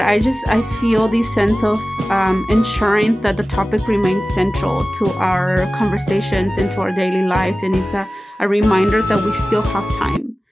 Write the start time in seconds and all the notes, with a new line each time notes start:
Already playing: G#1 B3 D#4 G#4 B4
0.21 F1 A#5, kick, snare, closed hi-hat, tambourine
0.45 F#1 C#3 A#3 C#4 F#4 A#4, kick, closed hi-hat, tambourine
0.53 D#6
0.62 C#6
0.70 A#1 F#3 C#4 A#4, kick, closed hi-hat, tambourine
0.96 A#3 C#4 F#4 A#4, snare, closed hi-hat, tambourine
1.00 A#5
1.12 C#6
1.22 G#1, closed hi-hat, tambourine
1.47 A#3 C#4 F#4 A4 C#6, kick, closed hi-hat, tambourine
1.55 A#4
1.74 F#1, closed hi-hat, tambourine
1.98 A#1 C#3 A#3 C#4 F#4 G#4 A#4, snare, closed hi-hat, tambourine
2.24 A#1, snare, closed hi-hat, tambourine
2.49 B1 D#3 B3 D#4 F#4 A#4 D#6, kick, closed hi-hat, tambourine
2.57 B4
2.76 D#2 D#3 B3 F#4, kick, closed hi-hat, tambourine
3.00 B3 D#4 F#4 B4, snare, closed hi-hat, tambourine
3.27 C#2, kick, closed hi-hat, tambourine
3.41 snare
3.52 B3 D#4 F#4 B4, kick, closed hi-hat, tambourine
3.78 B1 B5, kick, closed hi-hat, tambourine
4.03 D#2 B3 D#4 F#4 A#4, snare, closed hi-hat, tambourine
4.11 B4
4.29 C2, kick, closed hi-hat, tambourine
4.54 C#2 C#4 F4 G#4 C#5 C#6, kick, closed hi-hat, tambourine
4.79 F2, kick, closed hi-hat, tambourine
5.04 G#1 C#4 F4 G#4 C#5, snare, closed hi-hat, tambourine
5.09 C#6
5.31 C#3, closed hi-hat, tambourine
5.46 A#5
5.56 C#4 F4 G#4 C#5 G#5, kick, closed hi-hat, tambourine
5.82 C#2, closed hi-hat, tambourine
5.97 F#5
6.07 C#2 C#4 F4 G#4 C#5 G#5, snare, closed hi-hat, tambourine
6.32 G#1 B3 D#4 G#4 B4, kick, closed hi-hat, tambourine
6.47 A#5
6.57 G#1 B3 D#4 G#4 B4 F#5, kick, snare, crash
6.86 G#5
7.33 G#1 B3 D#4 G#4 B4, kick, snare
7.38 A#5
7.62 B5
7.72 E1 D4 E4 G#4 B4, kick, snare, crash
8.61 A1 E3 A3 C#4 E4 G#4 A4 C#5 A5, kick, crash, tambourine
8.65 E6
8.87 A3 C#4 E4 A4 C#5, kick, ride, tambourine
9.01 A1
9.12 A3 C#4 E4 C#5, snare, ride, tambourine
9.39 B1, kick, ride, tambourine
9.53 snare
9.63 A1 A3 C#4 E4 C#5 C#6, kick, ride, tambourine
9.90 kick, ride, tambourine
10.03 C#2
10.14 A3